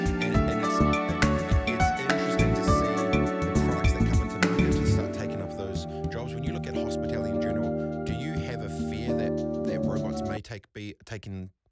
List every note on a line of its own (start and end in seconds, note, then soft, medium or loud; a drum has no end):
0.00 0.31 F3 loud
0.00 0.37 A#3 medium
0.00 0.35 D4 medium
0.00 0.37 D#4 medium
0.00 0.31 G4 medium
0.00 0.37 G4 loud
0.00 0.31 F5 medium
0.00 4.97 A5 medium
0.00 0.33 F6 medium
0.06 kick medium
0.06 shaker medium
0.22 claves medium
0.22 shaker soft
0.32 0.47 D2 medium
0.32 2.05 F#3 medium
0.32 2.06 A3 medium
0.32 2.06 D4 medium
0.32 4.97 F#4 medium
0.32 0.65 E5 loud
0.32 4.97 E5 medium
0.32 4.97 C#6 medium
0.32 kick loud
0.32 shaker soft
0.37 2.08 A4 medium
0.51 shaker soft
0.63 1.18 D5 loud
0.63 shaker medium
0.80 0.90 D2 medium
0.80 shaker soft
0.93 claves medium
0.93 shaker soft
1.09 low conga medium
1.09 shaker soft
1.22 1.35 D2 loud
1.22 1.82 C#5 medium
1.22 finger snap medium
1.22 shaker medium
1.38 low conga medium
1.38 shaker soft
1.51 kick loud
1.51 shaker soft
1.67 high conga medium
1.67 claves medium
1.80 2.10 F#5 loud
1.80 kick medium
1.80 high conga medium
1.80 low conga medium
1.80 shaker medium
1.96 shaker soft
2.09 2.64 F#3 loud
2.09 2.64 C#4 medium
2.09 2.65 D4 medium
2.09 2.65 E4 medium
2.09 2.65 A4 loud
2.09 2.64 E5 loud
2.09 finger snap medium
2.09 shaker soft
2.26 shaker soft
2.39 2.51 A1 medium
2.39 claves medium
2.39 shaker medium
2.55 shaker soft
2.65 2.80 D2 medium
2.65 4.38 F#3 medium
2.65 4.39 C#4 medium
2.65 4.39 D4 medium
2.65 4.40 E4 medium
2.65 2.98 D5 loud
2.65 kick loud
2.65 shaker soft
2.70 4.41 A4 medium
2.84 shaker soft
2.97 3.80 C#5 medium
2.97 shaker medium
3.13 3.23 D2 medium
3.13 claves medium
3.13 shaker soft
3.26 shaker soft
3.42 low conga medium
3.42 shaker soft
3.55 3.68 D2 medium
3.55 shaker medium
3.71 low conga medium
3.71 shaker soft
3.84 kick loud
3.84 claves medium
3.84 shaker soft
4.00 4.11 A1 medium
4.00 high conga medium
4.00 shaker soft
4.13 kick loud
4.13 high conga medium
4.13 shaker medium
4.29 shaker soft
4.41 4.97 F#3 loud
4.41 4.97 C#4 medium
4.41 4.98 D4 medium
4.41 4.98 E4 medium
4.41 4.98 A4 loud
4.41 finger snap medium
4.41 high tom medium
4.41 shaker soft
4.58 4.96 D2 medium
4.58 high tom medium
4.58 claves medium
4.58 shaker soft
4.72 kick medium
4.72 shaker medium
4.88 mid tom medium
4.88 shaker soft
4.98 9.63 D#2 medium
4.98 6.71 A#3 medium
4.98 6.72 D#4 medium
4.98 6.72 F4 medium
4.98 9.63 G4 medium
4.98 6.73 G4 medium
4.98 9.63 F5 medium
4.98 shaker soft
5.03 6.73 D5 medium
5.17 high conga soft
5.17 shaker soft
5.30 shaker medium
5.46 shaker soft
5.59 shaker soft
5.75 low conga medium
5.75 shaker soft
5.88 shaker medium
6.04 low conga medium
6.04 shaker soft
6.17 shaker soft
6.46 high conga medium
6.46 low conga medium
6.46 shaker medium
6.63 shaker soft
6.75 7.30 A#3 medium
6.75 7.30 D#4 medium
6.75 7.31 F4 medium
6.75 7.31 G4 medium
6.75 7.31 D5 medium
6.75 shaker soft
6.92 shaker soft
7.05 shaker medium
7.21 shaker soft
7.32 9.04 A#3 medium
7.32 9.05 D#4 medium
7.32 9.06 F4 medium
7.32 9.06 G4 medium
7.32 shaker soft
7.36 9.07 D5 medium
7.50 high conga medium
7.50 shaker soft
7.63 shaker medium
7.79 shaker soft
7.92 shaker soft
8.08 low conga medium
8.08 shaker soft
8.21 shaker medium
8.37 low conga medium
8.37 shaker soft
8.50 shaker soft
8.79 high conga medium
8.79 shaker medium
8.95 shaker soft
9.07 9.63 A#3 medium
9.07 9.63 D#4 medium
9.07 9.64 F4 medium
9.07 9.64 G4 medium
9.07 9.64 D5 loud
9.07 shaker soft
9.25 shaker soft
9.38 shaker medium
9.54 shaker soft
9.64 10.37 D2 medium
9.64 10.37 A3 medium
9.64 10.37 D4 medium
9.64 10.37 E4 medium
9.64 10.37 F#4 medium
9.64 10.37 E5 medium
9.64 shaker soft
9.69 10.37 C#5 medium
9.83 high conga medium
9.83 shaker soft
9.96 shaker medium
10.12 shaker soft
10.25 shaker soft